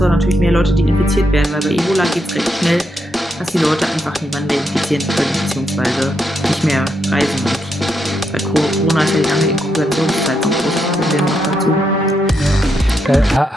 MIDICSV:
0, 0, Header, 1, 6, 480
1, 0, Start_track
1, 0, Key_signature, -2, "minor"
1, 0, Tempo, 338983
1, 127, Time_signature, 4, 2, 24, 8
1, 18925, End_track
2, 0, Start_track
2, 0, Title_t, "Ambient pad"
2, 0, Program_c, 0, 92
2, 0, Note_on_c, 0, 55, 83
2, 0, Note_on_c, 0, 62, 74
2, 0, Note_on_c, 0, 70, 87
2, 1989, Note_off_c, 0, 55, 0
2, 1990, Note_off_c, 0, 62, 0
2, 2013, Note_off_c, 0, 70, 0
2, 2045, Note_on_c, 0, 69, 88
2, 2046, Note_on_c, 0, 55, 79
2, 2046, Note_on_c, 0, 62, 72
2, 9693, Note_off_c, 0, 69, 0
2, 9727, Note_on_c, 0, 67, 94
2, 17350, Note_off_c, 0, 55, 0
2, 17350, Note_off_c, 0, 62, 0
2, 17374, Note_off_c, 0, 67, 0
2, 18925, End_track
3, 0, Start_track
3, 0, Title_t, "Detuned saw bass"
3, 0, Program_c, 1, 39
3, 0, Note_on_c, 1, 31, 91
3, 2023, Note_off_c, 1, 31, 0
3, 17407, Note_on_c, 1, 31, 100
3, 18108, Note_off_c, 1, 31, 0
3, 18127, Note_on_c, 1, 34, 99
3, 18348, Note_off_c, 1, 34, 0
3, 18608, Note_on_c, 1, 31, 95
3, 18925, Note_off_c, 1, 31, 0
3, 18925, End_track
4, 0, Start_track
4, 0, Title_t, "Riser"
4, 0, Program_c, 2, 103
4, 9727, Note_on_c, 2, 60, 79
4, 16447, Note_off_c, 2, 60, 0
4, 18925, End_track
5, 0, Start_track
5, 0, Title_t, "Swell"
5, 0, Program_c, 3, 103
5, 1087, Note_on_c, 3, 60, 79
5, 2047, Note_off_c, 3, 60, 0
5, 16447, Note_on_c, 3, 60, 82
5, 17407, Note_off_c, 3, 60, 0
5, 18925, End_track
6, 0, Start_track
6, 0, Title_t, "Drums"
6, 2046, Note_on_c, 9, 36, 100
6, 2046, Note_on_c, 9, 42, 92
6, 2049, Note_off_c, 9, 42, 0
6, 2049, Note_on_c, 9, 42, 89
6, 2188, Note_off_c, 9, 36, 0
6, 2190, Note_off_c, 9, 42, 0
6, 2286, Note_on_c, 9, 42, 71
6, 2292, Note_off_c, 9, 42, 0
6, 2292, Note_on_c, 9, 42, 70
6, 2433, Note_off_c, 9, 42, 0
6, 2525, Note_on_c, 9, 38, 104
6, 2525, Note_on_c, 9, 42, 89
6, 2527, Note_on_c, 9, 36, 99
6, 2532, Note_off_c, 9, 42, 0
6, 2532, Note_on_c, 9, 42, 94
6, 2666, Note_off_c, 9, 38, 0
6, 2668, Note_off_c, 9, 36, 0
6, 2673, Note_off_c, 9, 42, 0
6, 2765, Note_on_c, 9, 42, 66
6, 2769, Note_off_c, 9, 42, 0
6, 2769, Note_on_c, 9, 42, 60
6, 2880, Note_on_c, 9, 38, 61
6, 2910, Note_off_c, 9, 42, 0
6, 3005, Note_on_c, 9, 42, 92
6, 3007, Note_on_c, 9, 36, 95
6, 3012, Note_off_c, 9, 42, 0
6, 3012, Note_on_c, 9, 42, 87
6, 3022, Note_off_c, 9, 38, 0
6, 3148, Note_off_c, 9, 36, 0
6, 3154, Note_off_c, 9, 42, 0
6, 3243, Note_on_c, 9, 42, 73
6, 3245, Note_off_c, 9, 42, 0
6, 3245, Note_on_c, 9, 42, 62
6, 3372, Note_on_c, 9, 38, 37
6, 3387, Note_off_c, 9, 42, 0
6, 3485, Note_on_c, 9, 42, 94
6, 3487, Note_on_c, 9, 36, 96
6, 3489, Note_off_c, 9, 42, 0
6, 3489, Note_on_c, 9, 42, 85
6, 3493, Note_off_c, 9, 38, 0
6, 3493, Note_on_c, 9, 38, 104
6, 3607, Note_off_c, 9, 38, 0
6, 3607, Note_on_c, 9, 38, 37
6, 3628, Note_off_c, 9, 36, 0
6, 3631, Note_off_c, 9, 42, 0
6, 3725, Note_on_c, 9, 42, 68
6, 3726, Note_off_c, 9, 38, 0
6, 3726, Note_on_c, 9, 38, 35
6, 3729, Note_off_c, 9, 42, 0
6, 3729, Note_on_c, 9, 42, 61
6, 3868, Note_off_c, 9, 38, 0
6, 3870, Note_off_c, 9, 42, 0
6, 3964, Note_on_c, 9, 42, 81
6, 3966, Note_off_c, 9, 42, 0
6, 3966, Note_on_c, 9, 42, 90
6, 3967, Note_on_c, 9, 36, 98
6, 4107, Note_off_c, 9, 42, 0
6, 4108, Note_off_c, 9, 36, 0
6, 4199, Note_on_c, 9, 42, 64
6, 4205, Note_off_c, 9, 42, 0
6, 4205, Note_on_c, 9, 42, 66
6, 4347, Note_off_c, 9, 42, 0
6, 4446, Note_on_c, 9, 42, 88
6, 4447, Note_on_c, 9, 36, 102
6, 4448, Note_on_c, 9, 38, 112
6, 4453, Note_off_c, 9, 42, 0
6, 4453, Note_on_c, 9, 42, 85
6, 4588, Note_off_c, 9, 36, 0
6, 4589, Note_off_c, 9, 38, 0
6, 4594, Note_off_c, 9, 42, 0
6, 4685, Note_on_c, 9, 42, 67
6, 4827, Note_off_c, 9, 42, 0
6, 4925, Note_on_c, 9, 42, 92
6, 4927, Note_on_c, 9, 36, 90
6, 4932, Note_off_c, 9, 42, 0
6, 4932, Note_on_c, 9, 42, 80
6, 5035, Note_on_c, 9, 38, 45
6, 5068, Note_off_c, 9, 36, 0
6, 5074, Note_off_c, 9, 42, 0
6, 5153, Note_off_c, 9, 38, 0
6, 5153, Note_on_c, 9, 38, 49
6, 5165, Note_on_c, 9, 42, 63
6, 5171, Note_off_c, 9, 42, 0
6, 5171, Note_on_c, 9, 42, 74
6, 5295, Note_off_c, 9, 38, 0
6, 5312, Note_off_c, 9, 42, 0
6, 5405, Note_on_c, 9, 42, 89
6, 5406, Note_on_c, 9, 36, 98
6, 5407, Note_on_c, 9, 38, 105
6, 5516, Note_off_c, 9, 38, 0
6, 5516, Note_on_c, 9, 38, 33
6, 5547, Note_off_c, 9, 42, 0
6, 5548, Note_off_c, 9, 36, 0
6, 5643, Note_on_c, 9, 42, 64
6, 5645, Note_off_c, 9, 42, 0
6, 5645, Note_on_c, 9, 42, 66
6, 5658, Note_off_c, 9, 38, 0
6, 5787, Note_off_c, 9, 42, 0
6, 5877, Note_on_c, 9, 42, 80
6, 5885, Note_off_c, 9, 42, 0
6, 5885, Note_on_c, 9, 42, 85
6, 5886, Note_on_c, 9, 36, 96
6, 6027, Note_off_c, 9, 42, 0
6, 6028, Note_off_c, 9, 36, 0
6, 6126, Note_on_c, 9, 42, 66
6, 6129, Note_off_c, 9, 42, 0
6, 6129, Note_on_c, 9, 42, 65
6, 6271, Note_off_c, 9, 42, 0
6, 6364, Note_on_c, 9, 38, 115
6, 6365, Note_on_c, 9, 42, 83
6, 6366, Note_on_c, 9, 36, 100
6, 6367, Note_off_c, 9, 42, 0
6, 6367, Note_on_c, 9, 42, 87
6, 6506, Note_off_c, 9, 38, 0
6, 6508, Note_off_c, 9, 36, 0
6, 6508, Note_off_c, 9, 42, 0
6, 6602, Note_on_c, 9, 42, 64
6, 6606, Note_off_c, 9, 42, 0
6, 6606, Note_on_c, 9, 42, 66
6, 6732, Note_on_c, 9, 38, 51
6, 6747, Note_off_c, 9, 42, 0
6, 6845, Note_on_c, 9, 42, 84
6, 6846, Note_off_c, 9, 42, 0
6, 6846, Note_on_c, 9, 36, 93
6, 6846, Note_on_c, 9, 42, 90
6, 6873, Note_off_c, 9, 38, 0
6, 6987, Note_off_c, 9, 42, 0
6, 6988, Note_off_c, 9, 36, 0
6, 7080, Note_on_c, 9, 42, 68
6, 7086, Note_off_c, 9, 42, 0
6, 7086, Note_on_c, 9, 42, 60
6, 7203, Note_on_c, 9, 38, 42
6, 7228, Note_off_c, 9, 42, 0
6, 7318, Note_on_c, 9, 42, 86
6, 7326, Note_off_c, 9, 42, 0
6, 7326, Note_on_c, 9, 36, 100
6, 7326, Note_on_c, 9, 42, 88
6, 7334, Note_off_c, 9, 38, 0
6, 7334, Note_on_c, 9, 38, 110
6, 7445, Note_off_c, 9, 38, 0
6, 7445, Note_on_c, 9, 38, 38
6, 7467, Note_off_c, 9, 42, 0
6, 7468, Note_off_c, 9, 36, 0
6, 7566, Note_on_c, 9, 42, 63
6, 7570, Note_off_c, 9, 42, 0
6, 7570, Note_on_c, 9, 42, 70
6, 7571, Note_off_c, 9, 38, 0
6, 7571, Note_on_c, 9, 38, 35
6, 7712, Note_off_c, 9, 42, 0
6, 7713, Note_off_c, 9, 38, 0
6, 7806, Note_on_c, 9, 36, 97
6, 7806, Note_on_c, 9, 42, 86
6, 7812, Note_off_c, 9, 42, 0
6, 7812, Note_on_c, 9, 42, 82
6, 7948, Note_off_c, 9, 36, 0
6, 7954, Note_off_c, 9, 42, 0
6, 8045, Note_on_c, 9, 42, 60
6, 8051, Note_off_c, 9, 42, 0
6, 8051, Note_on_c, 9, 42, 67
6, 8192, Note_off_c, 9, 42, 0
6, 8281, Note_on_c, 9, 42, 92
6, 8286, Note_off_c, 9, 42, 0
6, 8286, Note_on_c, 9, 36, 101
6, 8286, Note_on_c, 9, 42, 87
6, 8287, Note_on_c, 9, 38, 120
6, 8427, Note_off_c, 9, 36, 0
6, 8427, Note_off_c, 9, 42, 0
6, 8429, Note_off_c, 9, 38, 0
6, 8521, Note_on_c, 9, 42, 64
6, 8524, Note_off_c, 9, 42, 0
6, 8524, Note_on_c, 9, 42, 66
6, 8666, Note_off_c, 9, 42, 0
6, 8766, Note_on_c, 9, 36, 90
6, 8766, Note_on_c, 9, 42, 87
6, 8769, Note_off_c, 9, 42, 0
6, 8769, Note_on_c, 9, 42, 70
6, 8773, Note_on_c, 9, 38, 98
6, 8908, Note_off_c, 9, 36, 0
6, 8911, Note_off_c, 9, 42, 0
6, 8914, Note_off_c, 9, 38, 0
6, 9000, Note_on_c, 9, 42, 69
6, 9005, Note_off_c, 9, 42, 0
6, 9005, Note_on_c, 9, 42, 56
6, 9122, Note_on_c, 9, 38, 104
6, 9135, Note_off_c, 9, 42, 0
6, 9135, Note_on_c, 9, 42, 70
6, 9244, Note_off_c, 9, 42, 0
6, 9244, Note_on_c, 9, 42, 88
6, 9246, Note_on_c, 9, 36, 96
6, 9264, Note_off_c, 9, 38, 0
6, 9355, Note_off_c, 9, 42, 0
6, 9355, Note_on_c, 9, 42, 62
6, 9388, Note_off_c, 9, 36, 0
6, 9485, Note_off_c, 9, 42, 0
6, 9485, Note_on_c, 9, 42, 59
6, 9487, Note_off_c, 9, 42, 0
6, 9487, Note_on_c, 9, 42, 65
6, 9629, Note_off_c, 9, 42, 0
6, 9722, Note_on_c, 9, 42, 80
6, 9725, Note_off_c, 9, 42, 0
6, 9725, Note_on_c, 9, 42, 87
6, 9726, Note_on_c, 9, 36, 111
6, 9866, Note_off_c, 9, 42, 0
6, 9868, Note_off_c, 9, 36, 0
6, 9966, Note_on_c, 9, 42, 63
6, 9970, Note_off_c, 9, 42, 0
6, 9970, Note_on_c, 9, 42, 62
6, 10112, Note_off_c, 9, 42, 0
6, 10205, Note_on_c, 9, 42, 83
6, 10206, Note_on_c, 9, 36, 109
6, 10207, Note_off_c, 9, 42, 0
6, 10207, Note_on_c, 9, 42, 92
6, 10208, Note_on_c, 9, 38, 127
6, 10347, Note_off_c, 9, 36, 0
6, 10349, Note_off_c, 9, 42, 0
6, 10350, Note_off_c, 9, 38, 0
6, 10445, Note_on_c, 9, 42, 63
6, 10559, Note_on_c, 9, 38, 64
6, 10586, Note_off_c, 9, 42, 0
6, 10683, Note_on_c, 9, 42, 79
6, 10686, Note_off_c, 9, 42, 0
6, 10686, Note_on_c, 9, 36, 99
6, 10686, Note_on_c, 9, 42, 91
6, 10700, Note_off_c, 9, 38, 0
6, 10827, Note_off_c, 9, 36, 0
6, 10827, Note_off_c, 9, 42, 0
6, 10925, Note_on_c, 9, 42, 58
6, 10928, Note_off_c, 9, 42, 0
6, 10928, Note_on_c, 9, 42, 67
6, 11054, Note_on_c, 9, 38, 37
6, 11070, Note_off_c, 9, 42, 0
6, 11164, Note_off_c, 9, 38, 0
6, 11164, Note_on_c, 9, 38, 108
6, 11165, Note_on_c, 9, 42, 86
6, 11166, Note_on_c, 9, 36, 110
6, 11167, Note_off_c, 9, 42, 0
6, 11167, Note_on_c, 9, 42, 77
6, 11275, Note_off_c, 9, 38, 0
6, 11275, Note_on_c, 9, 38, 47
6, 11307, Note_off_c, 9, 36, 0
6, 11308, Note_off_c, 9, 42, 0
6, 11399, Note_off_c, 9, 38, 0
6, 11399, Note_on_c, 9, 38, 38
6, 11405, Note_on_c, 9, 42, 66
6, 11414, Note_off_c, 9, 42, 0
6, 11414, Note_on_c, 9, 42, 69
6, 11541, Note_off_c, 9, 38, 0
6, 11555, Note_off_c, 9, 42, 0
6, 11645, Note_on_c, 9, 42, 92
6, 11646, Note_on_c, 9, 36, 111
6, 11652, Note_off_c, 9, 42, 0
6, 11652, Note_on_c, 9, 42, 83
6, 11787, Note_off_c, 9, 36, 0
6, 11794, Note_off_c, 9, 42, 0
6, 11881, Note_on_c, 9, 42, 67
6, 11885, Note_off_c, 9, 42, 0
6, 11885, Note_on_c, 9, 42, 66
6, 12027, Note_off_c, 9, 42, 0
6, 12121, Note_on_c, 9, 38, 121
6, 12126, Note_on_c, 9, 36, 102
6, 12126, Note_on_c, 9, 42, 91
6, 12128, Note_off_c, 9, 42, 0
6, 12128, Note_on_c, 9, 42, 89
6, 12262, Note_off_c, 9, 38, 0
6, 12268, Note_off_c, 9, 36, 0
6, 12270, Note_off_c, 9, 42, 0
6, 12361, Note_on_c, 9, 42, 67
6, 12366, Note_off_c, 9, 42, 0
6, 12366, Note_on_c, 9, 42, 67
6, 12507, Note_off_c, 9, 42, 0
6, 12597, Note_on_c, 9, 42, 81
6, 12606, Note_off_c, 9, 42, 0
6, 12606, Note_on_c, 9, 36, 100
6, 12606, Note_on_c, 9, 42, 96
6, 12723, Note_on_c, 9, 38, 42
6, 12748, Note_off_c, 9, 36, 0
6, 12748, Note_off_c, 9, 42, 0
6, 12844, Note_on_c, 9, 42, 67
6, 12845, Note_off_c, 9, 38, 0
6, 12845, Note_on_c, 9, 38, 48
6, 12847, Note_off_c, 9, 42, 0
6, 12847, Note_on_c, 9, 42, 64
6, 12986, Note_off_c, 9, 38, 0
6, 12988, Note_off_c, 9, 42, 0
6, 13086, Note_on_c, 9, 42, 88
6, 13087, Note_on_c, 9, 36, 106
6, 13089, Note_on_c, 9, 38, 120
6, 13093, Note_off_c, 9, 42, 0
6, 13093, Note_on_c, 9, 42, 87
6, 13219, Note_off_c, 9, 38, 0
6, 13219, Note_on_c, 9, 38, 39
6, 13228, Note_off_c, 9, 36, 0
6, 13235, Note_off_c, 9, 42, 0
6, 13322, Note_on_c, 9, 42, 69
6, 13326, Note_off_c, 9, 42, 0
6, 13326, Note_on_c, 9, 42, 65
6, 13361, Note_off_c, 9, 38, 0
6, 13468, Note_off_c, 9, 42, 0
6, 13566, Note_on_c, 9, 42, 91
6, 13567, Note_on_c, 9, 36, 110
6, 13574, Note_off_c, 9, 42, 0
6, 13574, Note_on_c, 9, 42, 88
6, 13708, Note_off_c, 9, 36, 0
6, 13716, Note_off_c, 9, 42, 0
6, 13806, Note_on_c, 9, 42, 71
6, 13807, Note_on_c, 9, 36, 106
6, 13810, Note_off_c, 9, 42, 0
6, 13810, Note_on_c, 9, 42, 71
6, 13948, Note_off_c, 9, 36, 0
6, 13952, Note_off_c, 9, 42, 0
6, 14042, Note_on_c, 9, 38, 109
6, 14047, Note_on_c, 9, 36, 112
6, 14047, Note_on_c, 9, 42, 93
6, 14049, Note_off_c, 9, 42, 0
6, 14049, Note_on_c, 9, 42, 94
6, 14184, Note_off_c, 9, 38, 0
6, 14188, Note_off_c, 9, 36, 0
6, 14191, Note_off_c, 9, 42, 0
6, 14284, Note_on_c, 9, 42, 80
6, 14285, Note_on_c, 9, 38, 108
6, 14287, Note_off_c, 9, 42, 0
6, 14287, Note_on_c, 9, 36, 102
6, 14287, Note_on_c, 9, 42, 73
6, 14397, Note_off_c, 9, 38, 0
6, 14397, Note_on_c, 9, 38, 59
6, 14428, Note_off_c, 9, 36, 0
6, 14428, Note_off_c, 9, 42, 0
6, 14527, Note_on_c, 9, 36, 106
6, 14527, Note_on_c, 9, 42, 89
6, 14539, Note_off_c, 9, 38, 0
6, 14669, Note_off_c, 9, 36, 0
6, 14669, Note_off_c, 9, 42, 0
6, 14767, Note_on_c, 9, 36, 110
6, 14767, Note_on_c, 9, 42, 62
6, 14769, Note_off_c, 9, 42, 0
6, 14769, Note_on_c, 9, 42, 72
6, 14875, Note_on_c, 9, 38, 41
6, 14909, Note_off_c, 9, 36, 0
6, 14911, Note_off_c, 9, 42, 0
6, 14999, Note_off_c, 9, 38, 0
6, 14999, Note_on_c, 9, 38, 121
6, 15005, Note_on_c, 9, 42, 86
6, 15006, Note_off_c, 9, 42, 0
6, 15006, Note_on_c, 9, 42, 93
6, 15007, Note_on_c, 9, 36, 112
6, 15122, Note_off_c, 9, 38, 0
6, 15122, Note_on_c, 9, 38, 41
6, 15148, Note_off_c, 9, 42, 0
6, 15149, Note_off_c, 9, 36, 0
6, 15239, Note_off_c, 9, 38, 0
6, 15239, Note_on_c, 9, 38, 95
6, 15247, Note_on_c, 9, 36, 110
6, 15247, Note_on_c, 9, 42, 68
6, 15250, Note_off_c, 9, 42, 0
6, 15250, Note_on_c, 9, 42, 75
6, 15381, Note_off_c, 9, 38, 0
6, 15389, Note_off_c, 9, 36, 0
6, 15391, Note_off_c, 9, 42, 0
6, 15486, Note_on_c, 9, 42, 59
6, 15487, Note_off_c, 9, 42, 0
6, 15487, Note_on_c, 9, 36, 111
6, 15487, Note_on_c, 9, 42, 95
6, 15594, Note_on_c, 9, 38, 60
6, 15607, Note_off_c, 9, 36, 0
6, 15607, Note_on_c, 9, 36, 93
6, 15628, Note_off_c, 9, 42, 0
6, 15719, Note_on_c, 9, 42, 70
6, 15727, Note_off_c, 9, 36, 0
6, 15727, Note_off_c, 9, 42, 0
6, 15727, Note_on_c, 9, 36, 106
6, 15727, Note_on_c, 9, 42, 72
6, 15736, Note_off_c, 9, 38, 0
6, 15847, Note_off_c, 9, 36, 0
6, 15847, Note_on_c, 9, 36, 98
6, 15868, Note_off_c, 9, 42, 0
6, 15961, Note_on_c, 9, 38, 112
6, 15967, Note_off_c, 9, 36, 0
6, 15967, Note_on_c, 9, 36, 109
6, 15967, Note_on_c, 9, 42, 95
6, 15970, Note_off_c, 9, 42, 0
6, 15970, Note_on_c, 9, 42, 82
6, 16087, Note_off_c, 9, 36, 0
6, 16087, Note_on_c, 9, 36, 90
6, 16102, Note_off_c, 9, 38, 0
6, 16111, Note_off_c, 9, 42, 0
6, 16207, Note_off_c, 9, 36, 0
6, 16207, Note_on_c, 9, 36, 102
6, 16207, Note_on_c, 9, 42, 71
6, 16210, Note_off_c, 9, 42, 0
6, 16210, Note_on_c, 9, 42, 63
6, 16327, Note_off_c, 9, 36, 0
6, 16327, Note_on_c, 9, 36, 93
6, 16352, Note_off_c, 9, 42, 0
6, 16468, Note_off_c, 9, 36, 0
6, 17406, Note_on_c, 9, 42, 96
6, 17406, Note_on_c, 9, 49, 106
6, 17407, Note_on_c, 9, 36, 122
6, 17408, Note_off_c, 9, 42, 0
6, 17408, Note_on_c, 9, 42, 94
6, 17548, Note_off_c, 9, 49, 0
6, 17549, Note_off_c, 9, 36, 0
6, 17550, Note_off_c, 9, 42, 0
6, 17646, Note_on_c, 9, 42, 72
6, 17652, Note_off_c, 9, 42, 0
6, 17652, Note_on_c, 9, 42, 66
6, 17793, Note_off_c, 9, 42, 0
6, 17885, Note_on_c, 9, 38, 126
6, 17885, Note_on_c, 9, 42, 97
6, 17887, Note_off_c, 9, 38, 0
6, 17887, Note_off_c, 9, 42, 0
6, 17887, Note_on_c, 9, 38, 118
6, 17887, Note_on_c, 9, 42, 92
6, 18028, Note_off_c, 9, 38, 0
6, 18028, Note_off_c, 9, 42, 0
6, 18126, Note_on_c, 9, 42, 70
6, 18127, Note_on_c, 9, 36, 62
6, 18128, Note_off_c, 9, 42, 0
6, 18128, Note_on_c, 9, 42, 70
6, 18239, Note_on_c, 9, 38, 57
6, 18269, Note_off_c, 9, 36, 0
6, 18270, Note_off_c, 9, 42, 0
6, 18366, Note_on_c, 9, 42, 102
6, 18380, Note_off_c, 9, 38, 0
6, 18380, Note_off_c, 9, 42, 0
6, 18380, Note_on_c, 9, 42, 89
6, 18487, Note_on_c, 9, 37, 51
6, 18522, Note_off_c, 9, 42, 0
6, 18602, Note_on_c, 9, 42, 67
6, 18607, Note_on_c, 9, 36, 107
6, 18608, Note_off_c, 9, 42, 0
6, 18608, Note_on_c, 9, 42, 69
6, 18628, Note_off_c, 9, 37, 0
6, 18727, Note_on_c, 9, 37, 36
6, 18734, Note_on_c, 9, 38, 40
6, 18749, Note_off_c, 9, 36, 0
6, 18749, Note_off_c, 9, 42, 0
6, 18846, Note_off_c, 9, 38, 0
6, 18846, Note_on_c, 9, 38, 122
6, 18846, Note_on_c, 9, 42, 99
6, 18847, Note_off_c, 9, 42, 0
6, 18847, Note_on_c, 9, 42, 91
6, 18854, Note_off_c, 9, 38, 0
6, 18854, Note_on_c, 9, 38, 115
6, 18868, Note_off_c, 9, 37, 0
6, 18925, Note_off_c, 9, 38, 0
6, 18925, Note_off_c, 9, 42, 0
6, 18925, End_track
0, 0, End_of_file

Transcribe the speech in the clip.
du natürlich mehr Leute, die infiziert werden, weil bei Ebola geht es recht schnell, dass die Leute einfach niemanden mehr infizieren können, beziehungsweise nicht mehr reisen und bei Corona ist ja die lange Inkubationszeit so ein großes Problem noch dazu. Ja, da ha,